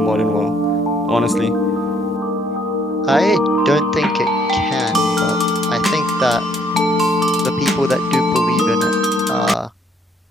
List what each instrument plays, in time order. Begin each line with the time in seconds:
Already playing: tine electric piano F3 A3 D4 A4, ambient pad D4 A4 F5, synth bell D6
0.01 closed hi-hat
0.06 closed hi-hat
0.12 closed hi-hat
0.18 closed hi-hat
0.40 closed hi-hat
0.63 closed hi-hat
0.86 synth bell A5, closed hi-hat
1.08 synth bell C6, closed hi-hat
1.29 tine electric piano G3 A#3 D#4, ambient pad D#4 A#4 G5, synth bell D#6, closed hi-hat
1.34 tine electric piano A#4
1.54 synth bell G6, closed hi-hat
1.65 closed hi-hat
1.76 synth bell D#6, closed hi-hat
1.84 closed hi-hat
1.92 closed hi-hat
2.00 closed hi-hat
2.22 synth bell D6, closed hi-hat
2.45 closed hi-hat
2.56 synth bell D#6
2.68 closed hi-hat
2.90 closed hi-hat
3.11 tine electric piano G3 A#3 D#4, synth bell A#5, closed hi-hat
3.16 tine electric piano A#4
3.36 synth bell D6, closed hi-hat
3.43 closed hi-hat
3.51 closed hi-hat
3.58 synth bell C6, closed hi-hat
3.66 closed hi-hat
3.74 closed hi-hat
3.81 closed hi-hat
4.03 synth bell A#5, snare, clap, closed hi-hat
4.27 synth bell A5, closed hi-hat
4.50 synth bell G5, closed hi-hat
4.72 closed hi-hat
4.80 closed hi-hat
4.87 closed hi-hat
4.92 tine electric piano F3 A3 D4, synth bell D6, closed hi-hat, crash
4.98 tine electric piano A4
5.17 synth bell F6, closed hi-hat
5.29 closed hi-hat
5.40 synth bell D6, closed hi-hat
5.48 closed hi-hat
5.56 closed hi-hat
5.63 closed hi-hat
5.85 synth bell C6, snare, clap, closed hi-hat
6.09 closed hi-hat
6.20 synth bell D6
6.31 closed hi-hat
6.54 closed hi-hat
6.74 tine electric piano F3 A3 D4, synth bell A5, closed hi-hat
6.79 tine electric piano A4
7.00 synth bell C6, open hi-hat
7.22 synth bell D6, closed hi-hat
7.28 closed hi-hat
7.34 closed hi-hat
7.39 closed hi-hat
7.45 closed hi-hat
7.67 snare, clap, closed hi-hat
7.90 closed hi-hat
8.12 tine electric piano F3 A3 D4 A4, synth bell A5, closed hi-hat
8.36 synth bell C6, closed hi-hat
8.56 tine electric piano G3 A#3 D#4, synth bell D#6, closed hi-hat
8.61 tine electric piano A#4
8.81 synth bell G6, closed hi-hat
8.93 closed hi-hat
9.04 synth bell D#6, closed hi-hat
9.12 closed hi-hat
9.19 closed hi-hat
9.27 closed hi-hat
9.49 synth bell D6, snare, clap, closed hi-hat